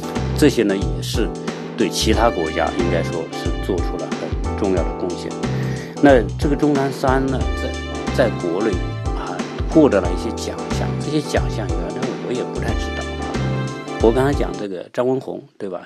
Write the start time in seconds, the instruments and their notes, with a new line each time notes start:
0.01 tine electric piano E3 B3 D4 F#4 G4 A4, snare, closed hi-hat
0.15 upright bass C2, snare, closed hi-hat
0.49 closed hi-hat
0.68 tine electric piano E3 B3 D4 F#4 G4 A4, closed hi-hat
0.82 upright bass B1, kick, closed hi-hat
1.14 tine electric piano E3 B3 D4 F#4 G4 A4, kick, closed hi-hat
1.35 closed hi-hat
1.48 snare, closed hi-hat
1.79 tine electric piano E3 B3 D4 F#4 G4 A4, closed hi-hat
2.01 upright bass C#2, closed hi-hat
2.12 upright bass D2, tine electric piano D3 C4 E4 F4 G4, violin section D5, kick, closed hi-hat
2.46 closed hi-hat
2.64 tine electric piano D3 C4 E4 F4 G4, snare, closed hi-hat
2.79 upright bass C2, violin section C5, snare, closed hi-hat
3.13 closed hi-hat
3.32 tine electric piano D3 C4 E4 F4 G4, violin section D5, closed hi-hat
3.45 upright bass A1, kick, closed hi-hat
3.77 tine electric piano D3 C4 E4 F4 G4, kick, closed hi-hat
3.99 closed hi-hat
4.11 snare, closed hi-hat
4.32 kick
4.43 upright bass E2, tine electric piano E3 B3 D4 F#4 G4 A4, closed hi-hat
4.64 closed hi-hat
4.76 tine electric piano E3 B3 D4 F#4 G4 A4, kick, closed hi-hat
5.10 closed hi-hat
5.29 tine electric piano E3 B3 D4 F#4 G4 A4, closed hi-hat
5.43 upright bass C2, snare, closed hi-hat
5.63 closed hi-hat
5.76 closed hi-hat
5.95 tine electric piano E3 B3 D4 F#4 G4 A4, closed hi-hat
6.09 upright bass B1, kick, closed hi-hat
6.29 closed hi-hat
6.41 tine electric piano E3 B3 D4 F#4 G4 A4, kick, closed hi-hat
6.63 closed hi-hat
6.75 snare, closed hi-hat
6.95 closed hi-hat
7.06 tine electric piano E3 B3 D4 F#4 G4 A4, kick, snare, closed hi-hat
7.28 upright bass C#2, closed hi-hat
7.39 upright bass D2, tine electric piano D3 C4 E4 F4 G4, string section G4 E5 C6 E6, violin section D5, kick, closed hi-hat
7.74 closed hi-hat
7.91 tine electric piano D3 C4 E4 F4 G4, closed hi-hat
7.95 snare
8.07 upright bass C2, violin section C5, snare, closed hi-hat
8.40 closed hi-hat
8.59 tine electric piano D3 C4 E4 F4 G4, violin section D5, closed hi-hat
8.73 upright bass A1, kick, closed hi-hat
9.04 tine electric piano D3 C4 E4 F4 G4, kick, closed hi-hat
9.27 closed hi-hat
9.39 snare, closed hi-hat
9.60 kick
9.70 upright bass E2, tine electric piano E3 B3 D4 F#4 G4 A4, string section G3 F#5 A5 D6, closed hi-hat
9.92 closed hi-hat
10.03 tine electric piano E3 B3 D4 F#4 G4 A4, kick, closed hi-hat
10.38 closed hi-hat
10.57 tine electric piano E3 B3 D4 F#4 G4 A4, snare, closed hi-hat
10.70 upright bass C2, snare, closed hi-hat
11.04 closed hi-hat
11.23 tine electric piano E3 B3 D4 F#4 G4 A4, closed hi-hat
11.37 upright bass B1, kick, closed hi-hat
11.69 tine electric piano E3 B3 D4 F#4 G4 A4, kick, closed hi-hat
11.90 closed hi-hat
12.03 snare, closed hi-hat
12.34 tine electric piano E3 B3 D4 F#4 G4 A4, closed hi-hat
12.55 upright bass C#2, closed hi-hat
12.67 upright bass D2, tine electric piano D3 C4 E4 F4 G4, violin section D5, string section E5 C6 E6, kick, closed hi-hat
13.01 closed hi-hat
13.19 tine electric piano D3 C4 E4 F4 G4, closed hi-hat
13.23 snare
13.34 upright bass C2, violin section C5, snare, closed hi-hat
13.67 closed hi-hat
13.86 tine electric piano D3 C4 E4 F4 G4, violin section D5, closed hi-hat
14.00 upright bass A1, kick, closed hi-hat
14.32 tine electric piano D3 C4 E4 F4 G4, kick, closed hi-hat
14.54 closed hi-hat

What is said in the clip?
这些呢，也是对其他国家应该说是做出了很重要的贡献。那这个钟南山呢，在在国内啊，获得了一些奖项。这些奖项原来我也不太知道哈。我刚才讲这个张文宏，对吧？